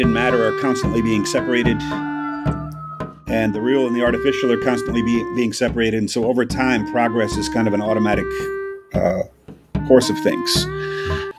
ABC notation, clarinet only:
X:1
M:6/8
L:1/8
Q:3/8=74
K:none
V:1 name="Clarinet"
G3 F2 E | D4 z2 | D _E F G3 | F2 z4 |
D _E F E2 F | G2 z4 | D _E F G3 |]